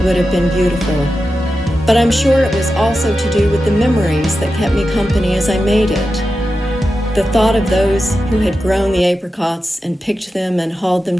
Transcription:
0.00 0.33 F#1 loud
0.00 1.76 F#2 medium
0.00 0.38 E3 medium
0.00 0.16 B3 medium
0.00 0.58 E4 medium
0.00 0.80 C#5 medium
0.00 5.06 C#5 medium
0.00 1.64 F#5 medium
0.00 1.64 B5 medium
0.00 1.64 E6 medium
0.17 0.80 B3 medium
0.38 0.76 F#1 loud
0.38 1.76 E3 medium
0.60 1.01 E4 medium
0.81 1.26 G#1 medium
0.81 1.22 B3 medium
0.81 snare loud
0.81 ride medium
0.81 tambourine medium
1.02 1.44 E4 medium
1.24 1.62 C#2 loud
1.24 1.76 B3 medium
1.46 1.76 E4 medium
1.67 2.05 D#2 loud
1.67 3.38 D#3 medium
1.67 5.07 G5 medium
1.67 5.07 A#5 medium
1.67 8.49 D#6 medium
1.67 kick loud
1.67 ride medium
1.88 2.51 C#4 medium
2.10 2.48 D#2 loud
2.10 2.99 C#5 loud
2.31 2.73 G4 medium
2.52 2.91 D#2 loud
2.52 2.94 C#4 medium
2.52 snare loud
2.52 ride medium
2.52 tambourine medium
2.74 3.16 G4 medium
2.95 3.33 D#2 loud
2.95 3.59 C#4 medium
2.95 3.78 B4 loud
3.17 4.02 G4 medium
3.38 3.76 D#2 loud
3.38 6.88 D#3 medium
3.38 kick loud
3.38 ride medium
3.60 4.24 C#4 medium
3.78 4.19 D#2 loud
3.78 4.21 A#4 loud
4.03 4.45 G4 medium
4.24 4.62 E2 medium
4.24 4.68 C#4 medium
4.24 snare loud
4.24 ride medium
4.24 tambourine medium
4.47 4.88 G4 medium
4.67 5.05 G1 medium
4.67 5.20 C#4 medium
4.67 5.10 A#4 loud
4.67 kick loud
4.90 5.19 G4 medium
5.10 5.48 G#1 loud
5.10 6.81 G#2 medium
5.10 8.06 B4 loud
5.10 8.50 B4 medium
5.10 8.50 F#5 medium
5.10 8.50 G#5 medium
5.10 kick loud
5.10 ride medium
5.33 5.97 B3 medium
5.53 5.91 G#1 medium
5.53 7.25 F#3 medium
5.76 6.18 D#4 medium
5.96 6.34 G#1 loud
5.96 6.39 B3 medium
5.96 snare loud
5.96 ride medium
5.96 tambourine medium
6.18 6.61 D#4 medium
6.38 6.76 G#1 loud
6.38 7.04 B3 medium
6.61 7.46 D#4 medium
6.82 7.20 G#1 loud
6.82 8.62 G#2 medium
6.82 kick loud
6.82 ride medium
7.04 7.68 B3 medium
7.24 7.62 G#1 loud
7.24 9.02 F#3 medium
7.47 7.89 D#4 medium
7.67 8.05 A#1 loud
7.67 8.11 B3 medium
7.67 snare medium
7.67 ride medium
7.90 8.32 D#4 medium
8.10 8.48 A#1 loud
8.10 8.96 B3 medium
8.10 mid tom loud
8.32 9.02 D#4 medium
8.32 floor tom medium
8.53 8.91 B1 medium
8.53 9.02 A#4 medium
8.53 9.02 D#5 medium
8.53 9.02 A#5 medium
8.53 9.02 C#6 medium
8.53 kick medium
8.53 closed hi-hat medium
8.95 9.02 B1 loud
8.95 9.02 A#3 medium

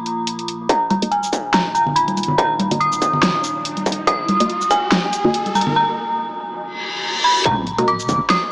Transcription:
0.00 0.66 A#3 medium
0.00 0.65 F4 medium
0.00 0.44 A#5 medium
0.06 closed hi-hat soft
0.27 closed hi-hat medium
0.39 closed hi-hat soft
0.48 closed hi-hat medium
0.69 5.72 A#3 medium
0.69 5.72 D#4 medium
0.69 5.72 F5 medium
0.69 0.89 A#5 medium
0.69 kick loud
0.69 closed hi-hat medium
0.69 riser medium
0.90 1.12 A#5 medium
0.90 closed hi-hat medium
0.90 high conga loud
1.02 1.14 A#3 loud
1.02 1.14 F#4 medium
1.02 1.14 D#5 loud
1.02 closed hi-hat medium
1.11 1.55 G#5 medium
1.11 closed hi-hat soft
1.23 shaker medium
1.33 kick medium
1.33 closed hi-hat medium
1.33 shaker medium
1.54 1.73 A#5 medium
1.54 snare loud
1.54 closed hi-hat medium
1.75 1.97 A#5 medium
1.75 closed hi-hat medium
1.75 shaker medium
1.87 low conga medium
1.96 2.39 B5 medium
1.96 closed hi-hat medium
2.08 closed hi-hat soft
2.08 high conga medium
2.17 closed hi-hat soft
2.17 high conga medium
2.17 shaker soft
2.23 closed hi-hat medium
2.28 low conga medium
2.38 2.78 A#5 loud
2.38 kick loud
2.38 closed hi-hat medium
2.59 closed hi-hat medium
2.59 high conga medium
2.71 2.78 A#3 medium
2.71 2.78 F#4 medium
2.71 2.78 D#5 loud
2.71 closed hi-hat medium
2.71 low conga medium
2.80 3.61 D#6 loud
2.80 closed hi-hat soft
2.92 shaker medium
3.02 kick medium
3.02 closed hi-hat medium
3.02 shaker medium
3.13 low conga medium
3.23 snare loud
3.23 closed hi-hat medium
3.44 closed hi-hat medium
3.44 shaker medium
3.65 closed hi-hat medium
3.77 closed hi-hat soft
3.77 high conga medium
3.86 kick medium
3.86 closed hi-hat medium
3.86 high conga medium
3.86 shaker soft
3.92 closed hi-hat medium
4.07 4.73 D#6 loud
4.07 kick loud
4.07 closed hi-hat medium
4.28 closed hi-hat medium
4.28 high conga loud
4.40 4.52 A#3 medium
4.40 4.52 F#4 medium
4.40 4.52 D#5 loud
4.40 closed hi-hat medium
4.50 closed hi-hat soft
4.61 shaker medium
4.71 5.58 G#5 medium
4.71 kick medium
4.71 closed hi-hat medium
4.71 shaker medium
4.92 snare loud
4.92 closed hi-hat medium
5.13 closed hi-hat medium
5.13 shaker medium
5.24 5.36 A#3 loud
5.24 5.36 F#4 medium
5.24 5.36 D#5 loud
5.24 low conga medium
5.34 closed hi-hat medium
5.46 closed hi-hat soft
5.46 high conga medium
5.55 5.75 A#5 medium
5.55 closed hi-hat soft
5.55 high conga medium
5.55 shaker medium
5.61 closed hi-hat medium
5.67 low conga loud
5.76 6.16 A#5 medium
6.61 reverse cymbal medium
7.24 7.44 B5 medium
7.45 8.08 D#1 loud
7.45 7.89 A#5 loud
7.45 kick loud
7.45 closed hi-hat medium
7.67 closed hi-hat medium
7.78 7.90 A#3 loud
7.78 7.90 F#4 medium
7.78 7.90 D#5 loud
7.78 closed hi-hat medium
7.88 8.31 D6 loud
7.88 closed hi-hat soft
8.00 shaker medium
8.09 8.20 D#1 medium
8.09 kick medium
8.09 closed hi-hat medium
8.09 shaker medium
8.30 8.52 D#6 loud
8.30 snare loud
8.30 closed hi-hat medium

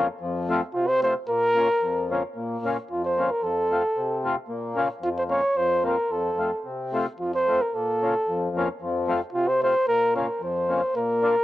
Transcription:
0.21 0.61 F2 medium
0.49 0.61 A3 medium
0.49 0.61 C4 medium
0.49 0.61 F4 medium
0.74 1.15 C3 medium
0.74 0.89 F4 medium
0.88 1.02 C5 loud
1.02 1.14 A3 soft
1.02 1.14 C4 soft
1.02 1.14 F4 medium
1.02 1.14 C5 medium
1.27 1.68 A#2 medium
1.27 2.08 A#4 loud
1.55 1.67 A#3 medium
1.55 1.68 C#4 medium
1.55 1.68 F4 medium
1.82 2.23 F2 medium
2.10 2.22 A#3 medium
2.10 2.23 C#4 medium
2.10 2.23 F4 medium
2.36 2.77 A#2 medium
2.65 2.77 A#3 medium
2.65 2.77 C#4 medium
2.65 2.77 F4 medium
2.90 3.30 F2 medium
2.90 3.04 F4 medium
3.05 3.32 C5 medium
3.17 3.29 A#3 medium
3.17 3.30 C#4 soft
3.17 3.30 F4 medium
3.31 3.45 A#4 medium
3.42 3.83 F2 medium
3.42 4.24 A4 medium
3.70 3.82 A3 medium
3.70 3.83 C4 medium
3.70 3.83 F4 medium
3.96 4.36 C3 medium
4.24 4.35 A3 medium
4.24 4.36 C4 medium
4.24 4.36 F4 medium
4.48 4.89 A#2 medium
4.75 4.87 A#3 medium
4.75 4.88 C#4 medium
4.75 4.88 F4 medium
5.01 5.42 F2 medium
5.01 5.09 F4 medium
5.18 5.24 C5 medium
5.29 5.41 A#3 medium
5.29 5.42 C#4 soft
5.29 5.42 F4 medium
5.29 5.59 C#5 medium
5.55 5.97 F2 medium
5.55 5.86 C5 medium
5.83 5.96 A#3 medium
5.83 5.96 C4 soft
5.83 5.96 F4 medium
5.83 6.13 A#4 medium
6.10 6.52 F2 medium
6.10 6.66 A4 medium
6.38 6.51 A3 soft
6.38 6.51 C4 soft
6.38 6.51 F4 soft
6.64 7.06 C3 soft
6.93 7.05 A3 medium
6.93 7.05 C4 medium
6.93 7.06 F4 medium
7.19 7.61 F2 medium
7.19 7.34 F4 medium
7.35 7.63 C5 medium
7.48 7.60 A3 soft
7.48 7.60 C4 soft
7.48 7.60 F4 medium
7.62 7.76 A#4 medium
7.74 8.15 A#2 medium
7.74 8.57 A4 medium
8.02 8.14 A#3 medium
8.02 8.14 C#4 medium
8.02 8.14 F4 medium
8.28 8.68 F2 medium
8.56 8.68 A#3 medium
8.56 8.68 C#4 medium
8.56 8.68 F4 medium
8.82 9.21 F2 medium
9.08 9.20 A3 medium
9.08 9.20 C4 medium
9.08 9.20 F4 medium
9.33 9.74 C3 medium
9.33 9.50 F4 medium
9.48 9.62 C5 medium
9.62 9.73 A3 medium
9.62 9.74 C4 soft
9.62 9.74 F4 medium
9.62 9.86 C5 loud
9.87 10.28 A#2 medium
9.87 10.14 A#4 loud
10.15 10.27 A#3 medium
10.15 10.27 C#4 medium
10.15 10.27 F4 medium
10.15 10.40 A#4 medium
10.41 10.82 F2 medium
10.41 10.93 C5 medium
10.68 10.81 A#3 medium
10.68 10.81 C#4 soft
10.68 10.81 F4 medium
10.95 11.36 A#2 medium
10.95 11.44 A#4 loud
11.22 11.34 A#3 medium
11.22 11.35 D4 medium
11.22 11.35 F4 medium

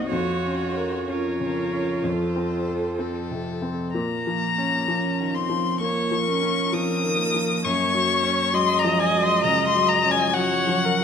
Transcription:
0.00 0.13 C2 soft
0.00 0.14 C3 soft
0.00 0.14 D#4 soft
0.00 0.11 F#4 medium
0.00 0.14 C5 soft
0.09 2.01 F2 soft
0.09 0.98 F4 soft
0.09 1.11 F#4 medium
0.09 1.07 C#5 soft
0.46 0.97 C#4 soft
0.77 1.28 A#4 soft
1.08 1.60 C#4 soft
1.08 3.46 F4 soft
1.08 2.06 A#4 soft
1.08 2.07 C#5 soft
1.40 1.92 C#3 soft
1.73 2.04 C#4 soft
2.04 3.89 F2 soft
2.04 3.73 A4 soft
2.04 3.01 C5 medium
2.36 2.86 C4 soft
2.68 3.18 A4 soft
2.99 3.49 C4 soft
2.99 3.93 A4 soft
3.31 3.81 C3 soft
3.62 3.94 C4 soft
3.93 5.78 A#2 soft
3.93 4.89 A#3 soft
3.93 5.36 A#5 medium
4.27 4.77 F3 soft
4.58 5.08 C#4 soft
4.88 5.38 F3 soft
4.88 5.37 C#4 soft
5.20 5.51 D#3 soft
5.35 5.82 C4 soft
5.35 5.80 C6 medium
5.49 6.00 F3 soft
5.80 6.29 A#3 medium
5.80 6.30 A#3 soft
5.80 6.25 C#5 medium
5.80 6.75 C#6 medium
6.11 6.61 F3 soft
6.27 6.76 C#4 medium
6.27 7.62 A#4 medium
6.43 6.92 C#4 soft
6.73 7.22 F3 soft
6.73 7.20 C4 soft
6.73 7.66 D#6 medium
7.04 7.35 D#3 soft
7.21 8.57 A#3 medium
7.34 7.65 F3 soft
7.65 9.41 F#2 medium
7.65 8.56 C#5 medium
7.65 8.55 C#6 medium
7.94 8.42 F#3 soft
8.23 8.72 C#4 medium
8.53 9.02 F#3 soft
8.53 10.38 G#3 medium
8.53 10.35 D#5 medium
8.53 8.80 C6 medium
8.78 9.01 A#5 medium
8.84 9.15 F3 soft
9.00 9.24 G#5 medium
9.14 9.63 F#3 soft
9.23 9.43 C6 medium
9.44 9.93 C#3 medium
9.44 9.67 A#5 medium
9.68 9.90 C6 medium
9.75 10.24 F#3 medium
9.89 10.13 A#5 loud
10.05 10.55 C#4 soft
10.11 10.35 G#5 medium
10.33 10.88 F#3 medium
10.33 11.04 F#3 medium
10.33 10.87 C#5 medium
10.33 11.04 F#5 medium
10.67 11.01 F3 soft
10.85 11.04 A#4 medium
11.01 11.04 F#3 medium

